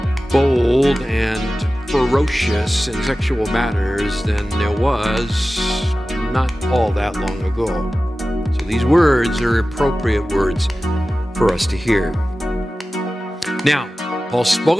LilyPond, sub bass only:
\new Staff \with { instrumentName = "Sub bass" } { \clef bass \time 4/4 \key ees \minor \tempo 4 = 114 r16 ees,,16 ees,8 r8 ees,,8 r8 ees,,8 r8 ees,,8 | r16 ees,,16 ees,8 r8 ees,,8 r8 ees,,8 r8 ees,,8 | r16 ees,,16 ees,8 r8 ees,,8 r8 ees,,8 r8 ees,,8 | r16 ees,,16 ees,8 r8 ees,,8 r8 ees,,8 r8 ees,,8 |
r16 ees,,16 ees,8 r8 ees,,8 r8 ees,,8 r8 ees,,8 | r16 ees,,16 ees,8 r8 ees,,8 r8 ees,,8 r8 ees,,8 | r1 | }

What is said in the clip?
bold and ferocious in sexual matters than there was not all that long ago. So these words are appropriate words for us to hear. Now, Paul spoke